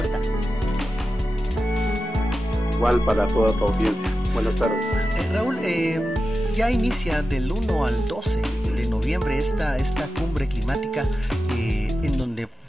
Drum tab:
CC |------------------------------------------------------------------------------------------------|------------------------------------------------------------------------------------------------|------------------------------------------------------------------------------------------------|------------------------------------------------------------------------------------------------|
HH |x-----------x-----------x-----------x---x---x---x-----------x-----------x-----------x---x---x---|x-----------o-----------x-----------x-----------x-----------x-----------x-----------x-----------|x-----------x-----------x-----------x---x---x---x-----------x-----------x-----------x---x---x---|x-----------o-----------x-----x-----x---x---x---------------------------------------------------|
CP |------------------------------------------------x-----------x-----------------------------------|------------------------------------------------x-----------------------------------------------|------------------------------------------------x-----------x-----------------------------------|------------------------------------x-----------------------------------------------------------|
SD |------------------------------------------------o-----------o-----------------------------------|------------------------------------------------o-----------------------------------------------|------------------------------------------------o-----------o-----------------------------------|------------------------------------o-----------------------------------------------------------|

CC |x-----------------------------------------------------------------------------------------------|------------------------------------------------------------------------------------------------|------------------------------------------------------------------------------------------------|------------------------------------------------------------------------------------------------|
HH |x-----------x-----------x-----------x---x---x---x-----------x-----------x-----------x---x---x---|x-----------o-----------x-----------x-----------x-----------x-----------x-----------x-----------|x-----------x-----------x-----------x---x---x---x-----------x-----------x-----------x---x---x---|x-----------o-----------x-----x-----x---x---x---x-----------x-----------x-----------x--x--x-----|
CP |------------------------------------------------x-----------x-----------------------------------|------------------------------------------------x-----------------------------------------------|------------------------------------------------x-----------x-----------------------------------|------------------------------------x-----------x-----------------------------------------------|
SD |------------------------------------------------o-----------o-----------------------------------|------------------------------------------------o-----------------------------------------------|------------------------------------------------o-----------o-----------------------------------|------------------------------------o-----------o-----------------------------------------------|